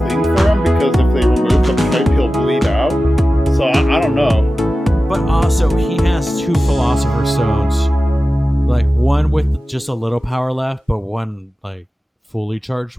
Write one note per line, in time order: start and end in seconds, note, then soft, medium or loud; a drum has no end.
0.00 0.93 E3 medium
0.00 0.93 E4 medium
0.00 0.93 G#4 medium
0.00 0.93 B4 medium
0.10 0.22 E2 loud
0.10 0.34 B3 medium
0.10 0.34 E4 medium
0.10 0.34 G#4 loud
0.10 closed hi-hat medium
0.24 0.36 E2 loud
0.24 closed hi-hat medium
0.38 0.50 E2 loud
0.38 0.62 B3 medium
0.38 0.62 E4 medium
0.38 0.62 G#4 loud
0.38 kick loud
0.38 snare loud
0.38 clap loud
0.38 closed hi-hat medium
0.66 0.78 E2 medium
0.66 0.90 B3 loud
0.66 0.90 E4 loud
0.66 0.90 G#4 loud
0.66 closed hi-hat medium
0.80 closed hi-hat medium
0.94 1.06 B1 loud
0.94 2.05 F#3 medium
0.94 2.05 B3 medium
0.94 1.18 B3 medium
0.94 2.05 D#4 medium
0.94 1.18 D#4 medium
0.94 1.18 F#4 loud
0.94 kick loud
0.94 closed hi-hat medium
1.22 1.34 B1 loud
1.22 1.46 B3 medium
1.22 1.46 D#4 medium
1.22 1.46 F#4 loud
1.22 closed hi-hat medium
1.36 closed hi-hat medium
1.50 1.62 A1 medium
1.50 1.74 B3 medium
1.50 1.74 D#4 medium
1.50 1.74 F#4 medium
1.50 kick loud
1.50 snare medium
1.50 closed hi-hat medium
1.64 snare medium
1.78 1.90 G#1 loud
1.78 2.02 B3 loud
1.78 2.02 D#4 loud
1.78 2.02 G#4 loud
1.78 snare loud
1.78 open hi-hat medium
1.92 snare loud
1.92 closed hi-hat medium
2.06 2.19 C#2 loud
2.06 6.51 C#3 medium
2.06 4.00 C#4 medium
2.06 2.30 C#4 loud
2.06 4.00 E4 medium
2.06 2.30 E4 loud
2.06 4.00 G#4 medium
2.06 2.30 G#4 loud
2.06 kick loud
2.06 closed hi-hat medium
2.34 2.47 C#2 medium
2.34 2.58 C#4 loud
2.34 2.58 E4 loud
2.34 2.58 G#4 loud
2.34 closed hi-hat medium
2.62 2.75 C#2 medium
2.62 2.86 C#4 medium
2.62 2.86 E4 medium
2.62 2.86 G#4 medium
2.62 kick loud
2.62 snare loud
2.62 closed hi-hat medium
2.90 3.03 C#2 medium
2.90 3.14 C#4 medium
2.90 3.14 E4 medium
2.90 3.14 G#4 medium
2.90 closed hi-hat medium
3.04 3.17 C#2 loud
3.18 3.42 C#4 medium
3.18 3.42 E4 medium
3.18 3.42 G#4 medium
3.18 kick loud
3.18 closed hi-hat medium
3.32 3.45 C#2 loud
3.46 3.59 C#2 loud
3.46 3.70 C#4 medium
3.46 3.70 E4 medium
3.46 3.70 G#4 medium
3.46 closed hi-hat medium
3.74 3.87 C#2 loud
3.74 3.98 C#4 loud
3.74 3.98 E4 medium
3.74 3.98 G#4 loud
3.74 kick medium
3.74 snare loud
3.74 closed hi-hat medium
4.02 4.40 A1 loud
4.02 6.52 A3 medium
4.02 6.52 B3 medium
4.02 4.50 C#4 medium
4.02 4.50 E4 medium
4.02 4.50 A4 loud
4.02 closed hi-hat medium
4.30 kick loud
4.30 closed hi-hat medium
4.58 4.71 A1 medium
4.58 4.82 C#4 loud
4.58 4.82 E4 medium
4.58 4.82 A4 loud
4.58 closed hi-hat medium
4.86 4.99 A1 loud
4.86 5.10 C#4 medium
4.86 5.10 E4 medium
4.86 5.10 B4 medium
4.86 kick loud
4.86 closed hi-hat medium
5.14 5.27 A1 loud
5.14 5.38 C#4 medium
5.14 5.38 E4 medium
5.14 5.38 A4 medium
5.14 closed hi-hat medium
5.28 5.41 A1 medium
5.42 5.67 C#4 medium
5.42 5.67 E4 medium
5.42 5.67 A4 medium
5.42 kick loud
5.42 closed hi-hat medium
5.56 5.69 A1 loud
5.70 5.83 A1 loud
5.70 5.95 C#4 medium
5.70 5.95 E4 medium
5.70 5.95 A4 medium
5.70 closed hi-hat medium
5.98 6.11 A1 loud
5.98 6.23 C#4 loud
5.98 6.23 E4 medium
5.98 6.23 A4 loud
5.98 kick medium
5.98 closed hi-hat medium
6.26 6.39 A2 loud
6.26 6.51 C#4 medium
6.26 6.51 E4 medium
6.26 6.51 A4 medium
6.26 closed hi-hat medium
6.53 9.55 C#2 medium
6.53 9.55 C#3 medium
6.53 10.24 C#4 medium
6.53 9.55 C#4 medium
6.53 10.25 E4 medium
6.53 9.55 E4 medium
6.53 9.55 G#4 medium
6.53 10.26 G#4 medium
6.53 kick loud
6.53 crash medium